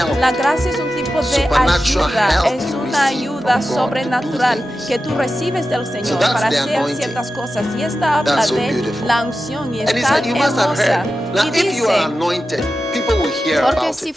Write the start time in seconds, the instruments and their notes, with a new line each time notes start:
Already playing: analog synth pad G#3 B3
0.05 nylon-string guitar B3, soprano saxophone C#5
0.09 sub bass C#2, analog synth pad C#3 F4, nylon-string guitar D#4 F4, soprano saxophone B4, kick, shaker
0.14 nylon-string guitar G#4
0.29 shaker
0.43 closed hi-hat
0.58 sub bass C#2, low conga, shaker
0.74 cross-stick, shaker
0.92 shaker
1.03 nylon-string guitar B3 D#4 F4, closed hi-hat, low conga
1.08 nylon-string guitar B4
1.21 kick, high conga, shaker
1.37 sub bass G#1, kick, shaker
1.54 shaker
1.67 kick, closed hi-hat, high conga, low conga
1.85 shaker
1.99 cross-stick, shaker
2.14 high conga, shaker
2.30 sub bass B1, closed hi-hat
2.48 shaker
2.58 nylon-string guitar C#3 G#3 B3 D#4, analog synth pad C#3 E3 F#3 D#5, synth texture G#6
2.62 analog synth pad B3, nylon-string guitar E4 F#4
3.53 nylon-string guitar C#3 G#3 B3 D#4
3.58 nylon-string guitar E4 G#4
5.09 nylon-string guitar B2 A#3 C#4, analog synth pad B2 A#3
5.13 nylon-string guitar D#4 F#4
6.03 nylon-string guitar B2 A#3 C#4
6.07 nylon-string guitar D#4 G#4
7.58 nylon-string guitar E2 G#3 B3, analog synth pad D#3 G#3 D#4
7.63 nylon-string guitar D#4 F#4
7.93 kalimba D#4
8.52 nylon-string guitar E2 G#3 B3, kalimba G#4
8.56 nylon-string guitar D#3 G#4
9.18 kalimba E5
9.80 kalimba D#5
10.08 nylon-string guitar B2 A#3 C#4, analog synth pad F#3 A#3
10.13 nylon-string guitar D#4 F#4
10.43 kalimba D#4
11.03 nylon-string guitar B2 A#3 C#4, kalimba A#4
11.07 nylon-string guitar D#4 G#4
11.67 kalimba F#5
12.30 kalimba D#5
12.58 sub bass C#2, nylon-string guitar B3 D#4, soprano saxophone C#5, kick, closed hi-hat
12.63 nylon-string guitar E4 F#4, shaker
12.94 shaker
13.09 sub bass C#2, closed hi-hat, shaker
13.24 cross-stick, closed hi-hat, shaker
13.51 nylon-string guitar B3 C#4, soprano saxophone D#5
13.56 nylon-string guitar E4 G#4, shaker
13.71 kick, closed hi-hat, shaker